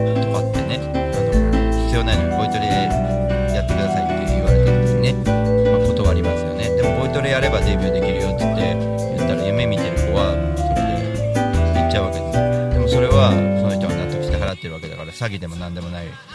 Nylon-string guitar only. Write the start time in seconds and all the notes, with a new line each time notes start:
Already playing: A3 C4 E4 G4
0.15 C4 E4 G4
0.54 D3 C4 E4 G4
0.94 C4 E4 G4
1.33 A3
1.53 C4 E4 G4
2.12 E3 G3 D4 F#4
2.70 G3 D4 F#4
2.89 B2
3.29 G3 D4 F#4
3.69 E3 G3 D4 F#4
4.08 G3 D4 F#4
4.47 B2
4.66 G3 D4 F#4
5.26 A3 D4 G4 B4
5.65 D4 G4 B4
6.04 E3
6.23 D4 G4 B4
6.82 E3 D4 G4 A4
7.42 D4 G4 A4
7.62 B2
8.01 D4 G4 A4
8.40 A3 C4 G4 B4
8.59 C4 G4 B4
9.18 E3 C4 G4 B4
9.77 F3 C4 E4
9.97 D3
10.16 F3 C4 E4
10.76 A2 F3 C4 E4
11.35 B3 D4 G4
11.54 E3
11.74 B3 D4 G4
12.33 B2 B3 D4 G4
12.91 C4 F4 A4
13.10 G3
13.30 C4 F4 A4
13.88 D3 C4 F4 A4